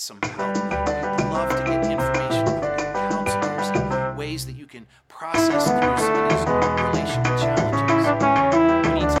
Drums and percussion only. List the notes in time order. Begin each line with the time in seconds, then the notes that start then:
0.23 high bongo, claves, maracas
0.39 maracas
0.55 high bongo, maracas
0.71 high bongo, claves, maracas
0.86 high bongo, maracas
1.02 high bongo, maracas
1.18 high bongo, low bongo, claves, maracas
1.34 high bongo, maracas
1.50 high bongo, maracas
1.66 claves, maracas
1.82 high bongo, maracas
1.99 high bongo, maracas
2.14 high bongo, claves, maracas
2.30 high bongo, maracas
2.46 high bongo, low bongo, maracas
2.63 high bongo, maracas
2.78 high bongo, claves, maracas
2.95 maracas
3.10 high bongo, maracas
3.26 high bongo, claves, maracas
3.42 high bongo, maracas
3.58 high bongo, maracas
3.74 high bongo, low bongo, claves, maracas
3.91 high bongo, maracas
5.34 high bongo, high conga, high timbale, claves, maracas
5.50 high conga, high timbale, maracas
5.66 high bongo, high conga, maracas
5.82 high bongo, high conga, high timbale, claves, maracas
5.97 high bongo, high conga, high timbale, maracas
6.14 high bongo, high conga, maracas
6.30 high bongo, low bongo, high conga, high timbale, claves, maracas
6.46 high bongo, high conga, maracas
6.61 high bongo, high conga, high timbale, maracas
6.77 high conga, high timbale, claves, maracas
6.93 high bongo, high conga, maracas
7.09 high bongo, high conga, high timbale, maracas
7.24 high bongo, high conga, high timbale, claves, maracas
7.41 high bongo, high conga, maracas
7.57 high bongo, low bongo, high conga, high timbale, low timbale, maracas
7.73 high bongo, high conga, maracas
7.88 high bongo, high conga, high timbale, claves, maracas
8.04 high conga, high timbale, maracas
8.20 high bongo, high conga, maracas
8.36 high bongo, high conga, high timbale, claves, maracas
8.52 high bongo, high conga, high timbale, maracas
8.68 high bongo, high conga, maracas
8.84 high bongo, low bongo, high conga, high timbale, low timbale, claves, maracas
9.00 high bongo, high conga, maracas